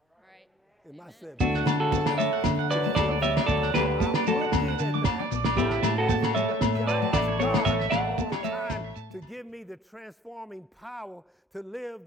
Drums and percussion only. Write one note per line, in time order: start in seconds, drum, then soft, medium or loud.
1.40 kick medium
1.40 muted conga soft
1.40 shekere medium
1.54 snare soft
1.66 snare medium
1.66 low agogo medium
1.66 shekere medium
1.92 kick medium
1.92 muted conga soft
1.92 high conga medium
1.92 shekere medium
2.06 snare medium
2.06 low agogo medium
2.20 shekere medium
2.44 kick medium
2.44 snare medium
2.44 muted conga soft
2.44 high conga medium
2.44 low agogo medium
2.44 shekere medium
2.71 muted conga soft
2.71 shekere medium
2.96 kick medium
2.96 snare medium
2.96 high conga medium
2.96 low agogo medium
2.96 shekere medium
3.23 shekere medium
3.37 snare medium
3.37 low agogo medium
3.48 kick medium
3.48 muted conga soft
3.48 shekere medium
3.63 snare soft
3.74 snare medium
3.74 low agogo medium
3.74 shekere medium
4.00 kick medium
4.00 muted conga soft
4.00 high conga medium
4.00 shekere medium
4.14 snare medium
4.14 low agogo medium
4.27 low conga medium
4.27 shekere medium
4.52 kick medium
4.52 snare medium
4.52 muted conga soft
4.52 high conga medium
4.52 low agogo medium
4.52 shekere medium
4.79 shekere medium
5.04 kick medium
5.04 snare medium
5.04 high conga medium
5.04 low agogo medium
5.04 shekere medium
5.32 shekere medium
5.44 snare medium
5.44 low agogo medium
5.57 kick medium
5.57 muted conga soft
5.57 shekere medium
5.70 snare soft
5.83 snare medium
5.83 low agogo medium
5.83 shekere medium
6.09 kick medium
6.09 snare soft
6.09 muted conga soft
6.09 high conga medium
6.09 shekere medium
6.23 snare medium
6.23 low agogo medium
6.37 shekere medium
6.61 kick medium
6.61 snare medium
6.61 muted conga soft
6.61 high conga medium
6.61 low agogo medium
6.61 shekere medium
6.88 muted conga soft
6.88 shekere medium
7.13 kick medium
7.13 snare medium
7.13 high conga medium
7.13 low agogo medium
7.13 shekere medium
7.41 shekere medium
7.54 snare medium
7.54 low agogo medium
7.66 kick medium
7.66 shekere medium
7.80 snare soft
7.92 snare medium
7.92 low agogo medium
7.92 shekere medium
8.18 kick medium
8.18 muted conga soft
8.18 high conga medium
8.18 shekere medium
8.32 snare medium
8.32 low agogo medium
8.45 low conga medium
8.45 shekere medium
8.70 kick medium
8.70 snare medium
8.70 muted conga soft
8.70 high conga medium
8.70 low agogo medium
8.70 shekere medium
8.96 muted conga soft
8.96 shekere medium
9.22 kick medium
9.22 snare soft
9.22 high conga medium
9.22 low agogo medium
9.22 shekere medium
9.36 high tom soft
9.48 mid tom medium
9.48 shekere medium
9.62 floor tom medium
9.62 low agogo medium